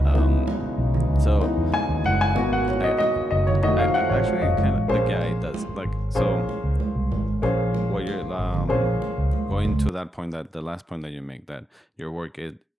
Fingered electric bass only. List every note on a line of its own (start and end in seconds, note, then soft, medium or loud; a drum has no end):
0.00 0.34 C#2 loud
0.62 muted fingered electric bass stroke soft
0.78 1.04 B1 medium
1.10 1.35 C#2 medium
1.57 1.70 E2 medium
1.89 2.02 D#2 medium
2.05 2.37 F#1 medium
2.37 2.87 G#1 loud
3.16 muted fingered electric bass stroke soft
3.32 3.63 F#1 medium
3.63 3.88 F1 medium
4.11 4.23 A1 medium
4.43 4.55 F1 medium
4.58 4.71 F#1 medium
4.74 4.87 A1 loud
4.90 5.40 A#1 loud
5.69 muted fingered electric bass stroke soft
5.85 6.10 G#1 medium
6.16 6.42 A#1 medium
6.64 6.76 C#2 medium
6.96 7.08 C2 medium
7.11 7.36 G#1 medium
7.43 7.93 A#1 medium
8.23 muted fingered electric bass stroke soft
8.39 8.64 G#1 medium
8.70 8.95 A#1 medium
9.18 9.30 C#2 medium
9.49 9.66 F#1 medium
9.65 9.89 C#2 medium